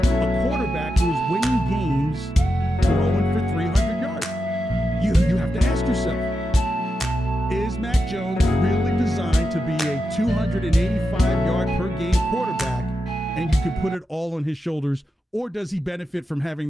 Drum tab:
HH |x-xx-x|x-xx-x|x-xx-x|x-xx-x|
CP |---x--|---x--|---x--|---x--|
BD |o-o--o|o-o--o|o-o--o|o-o--o|

HH |x-xx-x|
CP |---x--|
BD |o-o--o|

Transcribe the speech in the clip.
a quarterback who's winning games throwing for 300 yards. You you have to ask yourself, is Mac Jones really designed to be a 285 yard per game quarterback and you could put it all on his shoulders or does he benefit from having